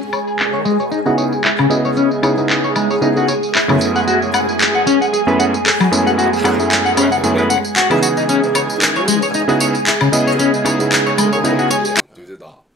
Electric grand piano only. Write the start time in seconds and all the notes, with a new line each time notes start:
1.05 C#3 B3 D#4 E4 G#4
1.70 C#3 B3 E4 G#4 D#5
2.23 C#3 B3 D#4 E4 G#4
2.36 C#3 B3 D#4 E4 G#4
3.01 C#3 B3 D#4 E4 G#4
3.68 F#2 A3 B3 C#4 E4 G#4
5.27 F#2 A3 B3 C#4 E4 G#4
5.91 F#2 A3 B3 C#4 E4 G#5
6.44 F#2 A3 B3 C#4 E4 G#4
6.58 F#2 A3 B3 C#4 E4 G#4
7.23 F#2 A3 B3 C#4 E4 G#4
7.90 C#3 E3 B3 D#4 G#4
9.48 C#3 B3 D#4 E4 G#4
10.12 C#3 B3 E4 G#4 D#5
10.64 C#3 B3 D#4 E4 G#4
10.79 C#3 B3 D#4 E4 G#4
11.44 C#3 B3 D#4 E4 G#4